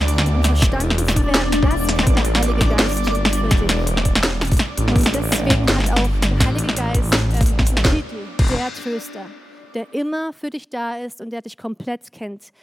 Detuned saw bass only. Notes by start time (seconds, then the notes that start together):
Already playing: D2
0.62 E1
1.71 E1
2.07 A1
2.79 G1
3.51 E1
4.78 A1
4.96 A1
5.68 G1
6.40 A1
7.49 A1
7.85 E1
8.39 E1